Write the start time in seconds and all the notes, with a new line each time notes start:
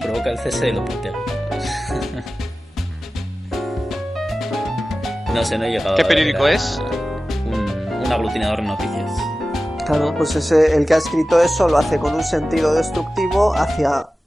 Already playing: F2
0.01 E5, snare
0.14 C#2 F5, brush sweep, kick, snare
0.38 C#5
0.52 B1 G#3 A#3 C#4 F4 A#4, kick, snare, hi-hat pedal
0.78 F#4
0.89 A#1, brush sweep, kick, snare
0.94 G#4
1.14 B4
1.27 G#1 D5, kick, snare, hi-hat pedal
1.50 G#3 C#4 D4 F#4 F#5, snare
1.64 A#1 G#5, brush sweep, kick, snare
1.89 G#3 C#4 D4 F#4, kick
2.01 D2, kick, snare, hi-hat pedal
2.14 A#1
2.26 G#1, snare
2.39 D#2, brush sweep, kick, snare
2.77 F2, kick, snare, hi-hat pedal
2.90 D#2
3.02 C#2, snare
3.15 F#2, brush sweep, kick, snare
3.51 G#2 G#3 C#4 F4 F#4, kick, snare, hi-hat pedal
3.77 kick
3.90 F#2 C#5, brush sweep, kick, snare
4.15 D#5
4.29 A2 E5, hi-hat pedal
4.41 snare
4.51 A3 C#4 D#4 G#4 G#5, snare
4.65 B2 A5, high tom
4.78 A2, high tom
4.89 F#2 C#5, high tom
5.02 G#2 F#5, snare, hi-hat pedal
5.26 E3 B3 C#4 F#4 A#4 A5, kick, crash
5.40 E2 G#5, brush sweep, kick, snare
5.65 F#5
5.78 C#2 E5, kick, snare, hi-hat pedal
6.01 D#5, snare
6.15 B1 C#5, brush sweep, kick, snare
6.40 G#4
6.53 G#1 B3 C#4 F#4 G#4, kick, snare, hi-hat pedal
6.77 B4
6.90 F1 G#3 C4 D#4 G4 C5, brush sweep, kick, snare
7.15 D#4
7.29 C2 G4, kick, snare, hi-hat pedal
7.52 C5, snare
7.66 A#1 D5, brush sweep, kick, snare
7.87 G#3 A#3 E5
7.91 D4 F4 F5
8.04 D2 G#5, kick, snare, hi-hat pedal
8.28 F#5, snare
8.41 D#2 G5, brush sweep, kick, snare
8.66 A5
8.78 G2 G3 A#3 C4 F4 G5, kick, snare, hi-hat pedal
8.93 F5
9.06 A5
9.17 A2 A#5, brush sweep, kick, snare
9.40 G3 A#3 C4 F4 A5, muted upright bass stroke
9.54 G2 G5, kick, snare, hi-hat pedal
9.66 D#2
9.78 C2 F5
9.91 F#2 G#3 A#3 C#4 E4 E5, brush sweep, kick, snare
10.16 A#4
10.29 E2, kick, snare, hi-hat pedal
10.67 D#2, brush sweep, kick, snare
10.92 C#6, snare
11.04 C#2 B5, kick, snare, hi-hat pedal
11.29 A5, snare
11.42 B1 A#5, brush sweep, kick, snare
11.56 snare
11.68 snare
11.80 G#1 F#3 A#3 C#4 D#4 G#5, kick, snare, hi-hat pedal
12.05 F5, muted upright bass stroke, kick, snare
12.18 F#1 F#5, brush sweep, kick, snare
12.42 F#3 A#3 C#4 F#4 A#4
12.55 G#1 C#5, kick, snare, hi-hat pedal
12.76 F#5
12.92 A#1 G#5, brush sweep, kick, snare
13.17 A#5
13.31 C#2 F#5, kick, snare, hi-hat pedal
13.53 E5, snare
13.67 D#2 F5, brush sweep, kick, snare
13.92 A#4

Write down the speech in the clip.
provoca el cese de Lopetegui. no sé, no he llegado. ¿Qué a ver, periódico era es? Un, un aglutinador de noticias. Claro, pues ese, el que ha escrito eso lo hace con un sentido destructivo hacia